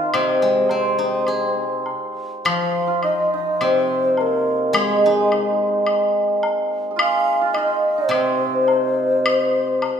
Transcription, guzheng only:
0, 0, Header, 1, 2, 480
1, 0, Start_track
1, 0, Tempo, 576369
1, 122, Time_signature, 4, 2, 24, 8
1, 3966, Tempo, 561798
1, 8436, End_track
2, 0, Start_track
2, 0, Title_t, "Guzheng"
2, 0, Program_c, 0, 107
2, 0, Note_on_c, 0, 51, 59
2, 116, Note_on_c, 0, 48, 56
2, 352, Note_on_c, 0, 56, 44
2, 589, Note_on_c, 0, 60, 39
2, 820, Note_off_c, 0, 51, 0
2, 821, Note_on_c, 0, 63, 44
2, 1064, Note_on_c, 0, 68, 38
2, 1311, Note_off_c, 0, 56, 0
2, 1556, Note_off_c, 0, 48, 0
2, 1558, Note_off_c, 0, 60, 0
2, 1800, Note_off_c, 0, 63, 0
2, 2041, Note_on_c, 0, 53, 58
2, 2044, Note_off_c, 0, 68, 0
2, 3006, Note_on_c, 0, 48, 58
2, 3486, Note_off_c, 0, 53, 0
2, 3941, Note_on_c, 0, 56, 62
2, 4219, Note_on_c, 0, 63, 44
2, 4445, Note_off_c, 0, 48, 0
2, 5163, Note_off_c, 0, 63, 0
2, 5383, Note_off_c, 0, 56, 0
2, 6807, Note_on_c, 0, 48, 65
2, 8273, Note_off_c, 0, 48, 0
2, 8436, End_track
0, 0, End_of_file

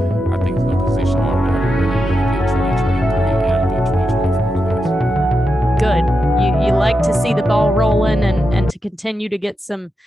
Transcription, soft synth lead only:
0, 0, Header, 1, 2, 480
1, 0, Start_track
1, 0, Key_signature, 3, "minor"
1, 0, Tempo, 612245
1, 1882, Time_signature, 4, 2, 24, 8
1, 6826, End_track
2, 0, Start_track
2, 0, Title_t, "Soft synth lead"
2, 0, Program_c, 0, 80
2, 0, Note_on_c, 0, 83, 116
2, 923, Note_on_c, 0, 81, 109
2, 935, Note_off_c, 0, 83, 0
2, 1404, Note_on_c, 0, 80, 104
2, 1416, Note_off_c, 0, 81, 0
2, 1884, Note_on_c, 0, 78, 105
2, 1896, Note_off_c, 0, 80, 0
2, 2364, Note_on_c, 0, 76, 92
2, 2376, Note_off_c, 0, 78, 0
2, 2846, Note_on_c, 0, 78, 99
2, 2858, Note_off_c, 0, 76, 0
2, 3087, Note_on_c, 0, 80, 101
2, 3098, Note_off_c, 0, 78, 0
2, 3324, Note_on_c, 0, 76, 96
2, 3336, Note_off_c, 0, 80, 0
2, 3744, Note_off_c, 0, 76, 0
2, 3749, Note_on_c, 0, 80, 74
2, 3806, Note_on_c, 0, 78, 98
2, 3818, Note_off_c, 0, 80, 0
2, 4285, Note_on_c, 0, 80, 98
2, 4297, Note_off_c, 0, 78, 0
2, 4766, Note_on_c, 0, 78, 101
2, 4778, Note_off_c, 0, 80, 0
2, 5124, Note_on_c, 0, 76, 92
2, 5136, Note_off_c, 0, 78, 0
2, 5485, Note_on_c, 0, 74, 95
2, 5497, Note_off_c, 0, 76, 0
2, 6826, Note_off_c, 0, 74, 0
2, 6826, End_track
0, 0, End_of_file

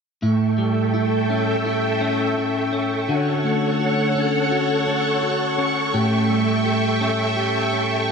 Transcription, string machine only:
0, 0, Header, 1, 2, 480
1, 0, Start_track
1, 0, Tempo, 714286
1, 153, Time_signature, 4, 2, 24, 8
1, 5453, End_track
2, 0, Start_track
2, 0, Title_t, "String machine"
2, 0, Program_c, 0, 50
2, 152, Note_on_c, 0, 76, 70
2, 153, Note_on_c, 0, 69, 75
2, 153, Note_on_c, 0, 85, 75
2, 154, Note_on_c, 0, 79, 71
2, 2053, Note_off_c, 0, 69, 0
2, 2053, Note_off_c, 0, 76, 0
2, 2054, Note_off_c, 0, 79, 0
2, 2071, Note_on_c, 0, 73, 77
2, 2072, Note_on_c, 0, 69, 72
2, 2072, Note_on_c, 0, 78, 74
2, 3973, Note_off_c, 0, 69, 0
2, 3973, Note_off_c, 0, 73, 0
2, 3973, Note_off_c, 0, 78, 0
2, 3990, Note_on_c, 0, 76, 70
2, 3990, Note_on_c, 0, 79, 73
2, 3992, Note_on_c, 0, 69, 74
2, 5453, Note_off_c, 0, 69, 0
2, 5453, Note_off_c, 0, 76, 0
2, 5453, Note_off_c, 0, 79, 0
2, 5453, Note_off_c, 0, 85, 0
2, 5453, End_track
0, 0, End_of_file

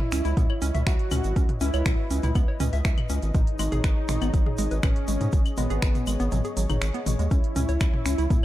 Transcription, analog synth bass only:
0, 0, Header, 1, 2, 480
1, 0, Start_track
1, 0, Key_signature, 4, "minor"
1, 0, Tempo, 495868
1, 1318, Time_signature, 4, 2, 24, 8
1, 8171, End_track
2, 0, Start_track
2, 0, Title_t, "Analog synth bass"
2, 0, Program_c, 0, 38
2, 118, Note_on_c, 0, 37, 95
2, 209, Note_off_c, 0, 37, 0
2, 242, Note_on_c, 0, 37, 83
2, 327, Note_off_c, 0, 37, 0
2, 358, Note_on_c, 0, 37, 102
2, 449, Note_off_c, 0, 37, 0
2, 599, Note_on_c, 0, 37, 96
2, 689, Note_off_c, 0, 37, 0
2, 722, Note_on_c, 0, 37, 84
2, 807, Note_off_c, 0, 37, 0
2, 838, Note_on_c, 0, 37, 102
2, 929, Note_off_c, 0, 37, 0
2, 1078, Note_on_c, 0, 37, 94
2, 1169, Note_off_c, 0, 37, 0
2, 1202, Note_on_c, 0, 32, 85
2, 1287, Note_off_c, 0, 32, 0
2, 1318, Note_on_c, 0, 37, 104
2, 1408, Note_off_c, 0, 37, 0
2, 1558, Note_on_c, 0, 37, 96
2, 1649, Note_off_c, 0, 37, 0
2, 1682, Note_on_c, 0, 37, 81
2, 1767, Note_off_c, 0, 37, 0
2, 1798, Note_on_c, 0, 37, 104
2, 1888, Note_off_c, 0, 37, 0
2, 2038, Note_on_c, 0, 37, 94
2, 2129, Note_off_c, 0, 37, 0
2, 2161, Note_on_c, 0, 37, 83
2, 2247, Note_off_c, 0, 37, 0
2, 2278, Note_on_c, 0, 37, 103
2, 2369, Note_off_c, 0, 37, 0
2, 2518, Note_on_c, 0, 37, 97
2, 2609, Note_off_c, 0, 37, 0
2, 2642, Note_on_c, 0, 37, 84
2, 2727, Note_off_c, 0, 37, 0
2, 2758, Note_on_c, 0, 37, 104
2, 2849, Note_off_c, 0, 37, 0
2, 2999, Note_on_c, 0, 37, 95
2, 3089, Note_off_c, 0, 37, 0
2, 3122, Note_on_c, 0, 32, 84
2, 3207, Note_off_c, 0, 32, 0
2, 3238, Note_on_c, 0, 32, 107
2, 3328, Note_off_c, 0, 32, 0
2, 3479, Note_on_c, 0, 32, 99
2, 3569, Note_off_c, 0, 32, 0
2, 3602, Note_on_c, 0, 32, 82
2, 3687, Note_off_c, 0, 32, 0
2, 3718, Note_on_c, 0, 32, 104
2, 3808, Note_off_c, 0, 32, 0
2, 3958, Note_on_c, 0, 32, 94
2, 4048, Note_off_c, 0, 32, 0
2, 4081, Note_on_c, 0, 32, 84
2, 4167, Note_off_c, 0, 32, 0
2, 4198, Note_on_c, 0, 32, 102
2, 4289, Note_off_c, 0, 32, 0
2, 4437, Note_on_c, 0, 32, 96
2, 4528, Note_off_c, 0, 32, 0
2, 4562, Note_on_c, 0, 32, 83
2, 4647, Note_off_c, 0, 32, 0
2, 4678, Note_on_c, 0, 32, 102
2, 4768, Note_off_c, 0, 32, 0
2, 4917, Note_on_c, 0, 32, 97
2, 5008, Note_off_c, 0, 32, 0
2, 5041, Note_on_c, 0, 44, 81
2, 5127, Note_off_c, 0, 44, 0
2, 5158, Note_on_c, 0, 32, 105
2, 5248, Note_off_c, 0, 32, 0
2, 5398, Note_on_c, 0, 32, 99
2, 5488, Note_off_c, 0, 32, 0
2, 5521, Note_on_c, 0, 32, 80
2, 5607, Note_off_c, 0, 32, 0
2, 5638, Note_on_c, 0, 32, 103
2, 5728, Note_off_c, 0, 32, 0
2, 5879, Note_on_c, 0, 32, 96
2, 5969, Note_off_c, 0, 32, 0
2, 6002, Note_on_c, 0, 32, 83
2, 6087, Note_off_c, 0, 32, 0
2, 6118, Note_on_c, 0, 32, 105
2, 6209, Note_off_c, 0, 32, 0
2, 6358, Note_on_c, 0, 32, 97
2, 6449, Note_off_c, 0, 32, 0
2, 6481, Note_on_c, 0, 32, 83
2, 6567, Note_off_c, 0, 32, 0
2, 6598, Note_on_c, 0, 32, 103
2, 6688, Note_off_c, 0, 32, 0
2, 6838, Note_on_c, 0, 32, 96
2, 6928, Note_off_c, 0, 32, 0
2, 6961, Note_on_c, 0, 39, 83
2, 7047, Note_off_c, 0, 39, 0
2, 7078, Note_on_c, 0, 37, 107
2, 7168, Note_off_c, 0, 37, 0
2, 7318, Note_on_c, 0, 37, 98
2, 7408, Note_off_c, 0, 37, 0
2, 7442, Note_on_c, 0, 37, 81
2, 7527, Note_off_c, 0, 37, 0
2, 7558, Note_on_c, 0, 37, 107
2, 7649, Note_off_c, 0, 37, 0
2, 7798, Note_on_c, 0, 37, 98
2, 7889, Note_off_c, 0, 37, 0
2, 7922, Note_on_c, 0, 37, 84
2, 8007, Note_off_c, 0, 37, 0
2, 8038, Note_on_c, 0, 37, 103
2, 8129, Note_off_c, 0, 37, 0
2, 8171, End_track
0, 0, End_of_file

